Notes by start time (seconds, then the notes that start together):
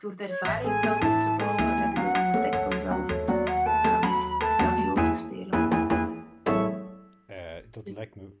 0.28 C#5
0.45 A1 E5, high conga, high timbale, maracas
0.64 G#3 G#4 A4 G#5, high conga, maracas
0.83 G#3 G#4 A4, high conga, high timbale, maracas
1.02 A2 E3 E4 E5 A5, high conga, high timbale, maracas
1.20 high conga, maracas
1.39 G#3 G#4 A4 G#5, high conga, high timbale, maracas
1.58 D2 E3 E4 E5, high conga, high timbale, maracas
1.77 high conga, maracas
1.96 F#3 F#4 F#5, high conga, high timbale, maracas
2.15 high conga, high timbale, maracas
2.34 A3 A4 C#5, high conga, maracas
2.52 D2 A3 A4 C#5, high conga, high timbale, maracas
2.71 high conga, high timbale, maracas
2.90 F#3 F#4 F#5, high conga, maracas
3.08 D#2 A3 A4 C#5, high conga, high timbale, maracas
3.27 F#3 F#4 D5 F#5, high conga, maracas
3.46 F#5, high conga, high timbale, maracas
3.65 A3 A4 B4 A5, high conga, maracas
3.84 A3 A4 B4, high conga, high timbale, maracas
4.02 D#2 F#3 F#4 F#5 B5, high conga, high timbale, maracas
4.21 high conga, maracas
4.40 A3 A4 B4 A5, high conga, high timbale, maracas
4.59 E2 F#3 F#4 F#5, high conga, high timbale, low timbale, maracas
4.77 high conga, maracas
4.96 E2 E4 G#4 B4 G#5, high conga, high timbale, maracas
5.53 E2 E4 G#4 B4 G#5, high conga, high timbale, maracas
5.71 E2 E4 G#4 B4 G#5, high conga, high timbale, maracas
5.90 E2 E4 G#4 B4 G#5, high conga, high timbale, maracas
6.46 A1 A3 E4 G#4 A4 C#5 E5 C#6, low conga, low timbale, maracas